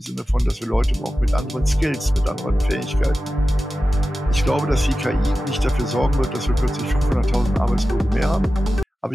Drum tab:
HH |xx-xxx-xxx-xxx-x|xx-xxx-xxx-xxx-x|xx-xxx-xxx-xxx-x|xx-xxx-xxx-xxx-x|
BD |----------------|----------------|----------------|----------------|

HH |xxoxxxoxxooxxxox|
BD |o---o---o---o---|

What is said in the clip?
Sinne von, dass wir Leute brauchen mit anderen Skills, mit anderen Fähigkeiten. Ich glaube, dass die KI nicht dafür sorgen wird, dass wir plötzlich 500.000 Arbeitslose mehr haben. Aber